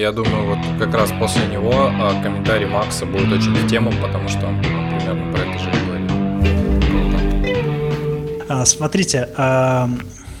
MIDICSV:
0, 0, Header, 1, 4, 480
1, 0, Start_track
1, 0, Key_signature, 1, "minor"
1, 0, Tempo, 730816
1, 160, Time_signature, 6, 3, 24, 8
1, 6592, End_track
2, 0, Start_track
2, 0, Title_t, "Overdriven electric guitar"
2, 0, Program_c, 0, 29
2, 160, Note_on_c, 0, 40, 103
2, 634, Note_off_c, 0, 40, 0
2, 643, Note_on_c, 0, 42, 100
2, 1115, Note_off_c, 0, 42, 0
2, 1126, Note_on_c, 0, 43, 106
2, 1597, Note_off_c, 0, 43, 0
2, 1610, Note_on_c, 0, 40, 104
2, 2079, Note_off_c, 0, 40, 0
2, 2083, Note_on_c, 0, 45, 99
2, 2555, Note_off_c, 0, 45, 0
2, 2572, Note_on_c, 0, 43, 111
2, 3035, Note_off_c, 0, 43, 0
2, 3038, Note_on_c, 0, 40, 103
2, 3512, Note_off_c, 0, 40, 0
2, 3517, Note_on_c, 0, 42, 103
2, 4005, Note_off_c, 0, 42, 0
2, 4005, Note_on_c, 0, 43, 107
2, 4470, Note_off_c, 0, 43, 0
2, 4478, Note_on_c, 0, 43, 100
2, 4951, Note_off_c, 0, 43, 0
2, 4957, Note_on_c, 0, 50, 102
2, 5431, Note_off_c, 0, 50, 0
2, 5433, Note_on_c, 0, 40, 110
2, 5908, Note_off_c, 0, 40, 0
2, 6592, End_track
3, 0, Start_track
3, 0, Title_t, "Picked electric bass"
3, 0, Program_c, 1, 34
3, 166, Note_on_c, 1, 28, 89
3, 618, Note_off_c, 1, 28, 0
3, 647, Note_on_c, 1, 30, 93
3, 1098, Note_off_c, 1, 30, 0
3, 1133, Note_on_c, 1, 31, 92
3, 1581, Note_off_c, 1, 31, 0
3, 1615, Note_on_c, 1, 28, 93
3, 2062, Note_off_c, 1, 28, 0
3, 2088, Note_on_c, 1, 33, 91
3, 2539, Note_off_c, 1, 33, 0
3, 2572, Note_on_c, 1, 31, 97
3, 3020, Note_off_c, 1, 31, 0
3, 3046, Note_on_c, 1, 28, 95
3, 3497, Note_off_c, 1, 28, 0
3, 3521, Note_on_c, 1, 30, 100
3, 3974, Note_off_c, 1, 30, 0
3, 4000, Note_on_c, 1, 31, 93
3, 4453, Note_off_c, 1, 31, 0
3, 4477, Note_on_c, 1, 31, 94
3, 4932, Note_off_c, 1, 31, 0
3, 4957, Note_on_c, 1, 38, 89
3, 5411, Note_off_c, 1, 38, 0
3, 5432, Note_on_c, 1, 28, 86
3, 5889, Note_off_c, 1, 28, 0
3, 6592, End_track
4, 0, Start_track
4, 0, Title_t, "Drums"
4, 165, Note_on_c, 9, 36, 107
4, 165, Note_on_c, 9, 42, 96
4, 230, Note_off_c, 9, 42, 0
4, 231, Note_off_c, 9, 36, 0
4, 411, Note_on_c, 9, 42, 72
4, 477, Note_off_c, 9, 42, 0
4, 645, Note_on_c, 9, 42, 70
4, 647, Note_on_c, 9, 36, 99
4, 711, Note_off_c, 9, 42, 0
4, 713, Note_off_c, 9, 36, 0
4, 891, Note_on_c, 9, 42, 101
4, 892, Note_on_c, 9, 38, 110
4, 956, Note_off_c, 9, 42, 0
4, 958, Note_off_c, 9, 38, 0
4, 1131, Note_on_c, 9, 36, 108
4, 1133, Note_on_c, 9, 42, 75
4, 1197, Note_off_c, 9, 36, 0
4, 1198, Note_off_c, 9, 42, 0
4, 1374, Note_on_c, 9, 42, 75
4, 1440, Note_off_c, 9, 42, 0
4, 1613, Note_on_c, 9, 36, 104
4, 1614, Note_on_c, 9, 42, 99
4, 1678, Note_off_c, 9, 36, 0
4, 1679, Note_off_c, 9, 42, 0
4, 1852, Note_on_c, 9, 42, 70
4, 1918, Note_off_c, 9, 42, 0
4, 2092, Note_on_c, 9, 36, 98
4, 2092, Note_on_c, 9, 42, 75
4, 2158, Note_off_c, 9, 36, 0
4, 2158, Note_off_c, 9, 42, 0
4, 2331, Note_on_c, 9, 42, 98
4, 2332, Note_on_c, 9, 38, 108
4, 2396, Note_off_c, 9, 42, 0
4, 2398, Note_off_c, 9, 38, 0
4, 2570, Note_on_c, 9, 42, 64
4, 2571, Note_on_c, 9, 36, 100
4, 2636, Note_off_c, 9, 42, 0
4, 2637, Note_off_c, 9, 36, 0
4, 2808, Note_on_c, 9, 42, 75
4, 2873, Note_off_c, 9, 42, 0
4, 3045, Note_on_c, 9, 42, 93
4, 3048, Note_on_c, 9, 36, 113
4, 3111, Note_off_c, 9, 42, 0
4, 3113, Note_off_c, 9, 36, 0
4, 3281, Note_on_c, 9, 42, 62
4, 3347, Note_off_c, 9, 42, 0
4, 3524, Note_on_c, 9, 36, 98
4, 3524, Note_on_c, 9, 42, 71
4, 3589, Note_off_c, 9, 36, 0
4, 3589, Note_off_c, 9, 42, 0
4, 3764, Note_on_c, 9, 42, 93
4, 3766, Note_on_c, 9, 38, 116
4, 3830, Note_off_c, 9, 42, 0
4, 3831, Note_off_c, 9, 38, 0
4, 3998, Note_on_c, 9, 42, 67
4, 4001, Note_on_c, 9, 36, 105
4, 4064, Note_off_c, 9, 42, 0
4, 4067, Note_off_c, 9, 36, 0
4, 4239, Note_on_c, 9, 42, 75
4, 4305, Note_off_c, 9, 42, 0
4, 4478, Note_on_c, 9, 36, 105
4, 4478, Note_on_c, 9, 42, 96
4, 4543, Note_off_c, 9, 36, 0
4, 4543, Note_off_c, 9, 42, 0
4, 4712, Note_on_c, 9, 42, 72
4, 4778, Note_off_c, 9, 42, 0
4, 4954, Note_on_c, 9, 42, 69
4, 4956, Note_on_c, 9, 36, 103
4, 5019, Note_off_c, 9, 42, 0
4, 5022, Note_off_c, 9, 36, 0
4, 5194, Note_on_c, 9, 42, 104
4, 5195, Note_on_c, 9, 38, 108
4, 5259, Note_off_c, 9, 42, 0
4, 5261, Note_off_c, 9, 38, 0
4, 5431, Note_on_c, 9, 42, 78
4, 5435, Note_on_c, 9, 36, 99
4, 5496, Note_off_c, 9, 42, 0
4, 5501, Note_off_c, 9, 36, 0
4, 5672, Note_on_c, 9, 42, 74
4, 5737, Note_off_c, 9, 42, 0
4, 6592, End_track
0, 0, End_of_file